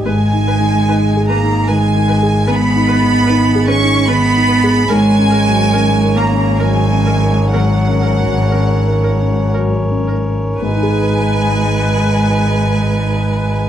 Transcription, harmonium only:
X:1
M:3/4
L:1/8
Q:1/4=69
K:G#m
V:1 name="Harmonium"
[G,Gd]6- | [G,Gd]6 | [CAc]6- | [CAc]6 |
[DGB]6 |]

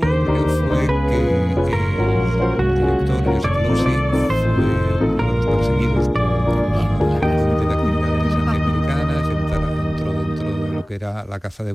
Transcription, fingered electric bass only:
X:1
M:4/4
L:1/8
Q:"Swing" 1/4=130
K:Eb
V:1 name="Fingered electric bass" clef=bass
E,, D,, E,, D,, _D,,2 F,, F,,, | _G,,, A,,, B,,,2 C,,2 _D,,2 | F,,, =A,,, C,,2 A,,, G,,, F,,, A,,, | B,,, A,,, C,,2 B,,,2 A,,, D,, |
E,,8- | E,,8 |]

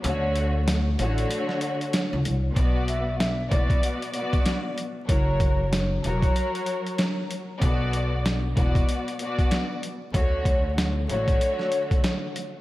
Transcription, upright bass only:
X:1
M:4/4
L:1/16
Q:"Swing 16ths" 1/4=95
K:Bm
V:1 name="Upright bass" clef=bass
D,,6 A,,,2 z4 z C,, =C,,2 | B,,,6 E,,,2 z8 | F,,,6 E,,,2 z8 | B,,,6 E,,,2 z8 |
D,,6 A,,,2 z8 |]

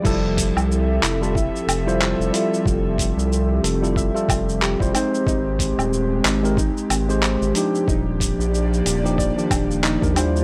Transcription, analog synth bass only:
X:1
M:4/4
L:1/16
Q:"Swing 16ths" 1/4=92
K:F
V:1 name="Analog synth bass" clef=bass
F,,,3 C,,3 F,,,3 z F,,,3 F,,, z2 | F,,,3 C,,3 F,,,3 z F,,,3 F,,, z2 | _A,,,3 _E,,,3 A,,,3 z A,,,3 A,,, z2 | _E,,,3 B,,,3 E,,,3 z E,,,3 _E,,3 |]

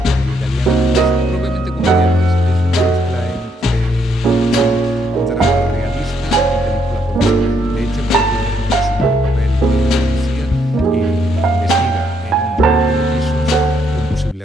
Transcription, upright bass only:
X:1
M:4/4
L:1/8
Q:"Swing" 1/4=67
K:Cphr
V:1 name="Upright bass" clef=bass
C,,4 F,,3 z | B,,,4 F,,,4 | G,,,4 C,,3 C, | F,,4 =D,,3 ^F,,, |]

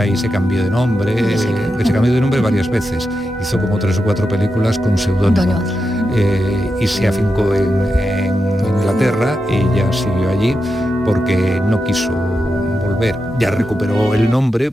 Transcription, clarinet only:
X:1
M:4/4
L:1/16
Q:1/4=69
K:Em
V:1 name="Clarinet"
E4 F4 G4 B4 | A3 G3 F2 ^D4 F3 z | G4 B4 A4 F4 | F4 E8 z4 |]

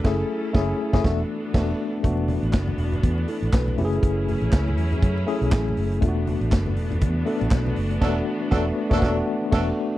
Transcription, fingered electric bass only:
X:1
M:4/4
L:1/16
Q:"Swing 16ths" 1/4=120
K:Emix
V:1 name="Fingered electric bass" clef=bass
F,,,2 z2 F,,,2 z F,,, E,,,2 z2 E,,,2 z2 | E,,,3 A,,, z2 E,,,2 E,,2 z A,,, B,,,2 F,,,2 | F,,,3 A,,, C,,2 E,,2 F,,2 z B,,, A,,,2 F,,,2 | E,,,3 A,,, F,,,2 E,,,2 E,,2 z A,,, B,,,2 F,,,2 |
E,,,2 z2 E,,,2 z E,,, E,,,2 z2 E,,,2 z2 |]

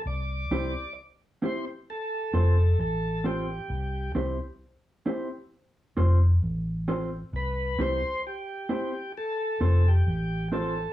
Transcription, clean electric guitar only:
X:1
M:4/4
L:1/8
Q:"Swing 16ths" 1/4=66
K:C
V:1 name="Clean electric guitar"
z [CEGc] z [CEGc] z [CFAc] z [CFAc] | z [CEGc] z [CEGc] z [CFAc] z [CFAc] | z [CEGc] z [CEGc] z [CFAc] z [CFAc] |]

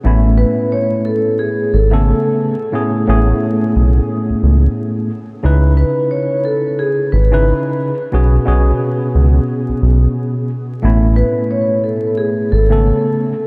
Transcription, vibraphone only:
X:1
M:4/4
L:1/8
Q:"Swing 16ths" 1/4=89
K:Alyd
V:1 name="Vibraphone"
z B c A G A3 | z8 | z B c A G B3 | z8 |
z B c A G A3 |]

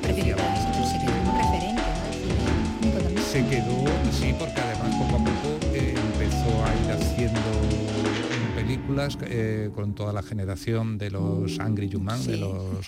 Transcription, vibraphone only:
X:1
M:4/4
L:1/8
Q:1/4=172
K:Bm
V:1 name="Vibraphone"
e2 g2 g3 a | f2 e2 z4 | c2 ^d e f2 c2 | ^d e f f ^g3 z |
c2 ^d2 f2 z e- | e6 z2 | z8 | z8 |
z8 |]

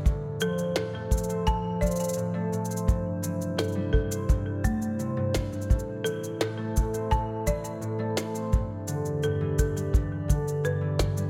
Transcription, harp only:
X:1
M:4/4
L:1/16
Q:1/4=85
K:Am
V:1 name="Harp" clef=bass
A,,2 F,2 A,, A, A,, C A,,2 F,2 A,, A, A,, C | G,,2 E,2 G,, G, G,, C G,, z G, z C, G,, E, G,, | A,,2 E,2 A,, A, A,, C A,,2 E,2 A,, A, A,, C | G,,2 D,2 G,, E, G,, G, G,,2 D,2 G,, E, G,, G, |]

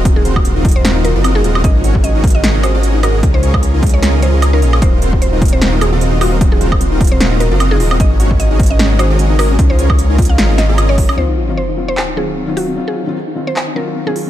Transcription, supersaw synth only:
X:1
M:4/4
L:1/16
Q:"Swing 16ths" 1/4=151
K:Ebdor
V:1 name="Supersaw synth"
[FG]2 [CFGBc]3 [CFGBe]3 [CFGBe]3 [CFGBe]3 [CFGBe]2 | [DGABe]2 [DGABd]3 [DGABe]3 [DGABe]3 [DGABe]3 [DGABe]2 | [DFABe]2 [DFABd]3 [DFABe]3 [DFABe]2 [DFABe]3 [DFABd] [DFABe]2 | [FG]2 [CFGBc]3 [CFGBe]3 [CFGBe]3 [CFGBe]3 [CFGBe]2 |
[CFBe]2 [CFGBc]3 [CFGBe]3 [CFGBe]3 [CFGBe]3 [CFGBe]2 | [DGAe]2 [DGABd]3 [DGABe]3 [DGABe]3 [DGABe]3 [DGABe]2 | [DFAe]2 [DFABd]3 [DFABe]3 [DFABe]3 [DFABe]3 [DFABe]2 | z16 |
z16 |]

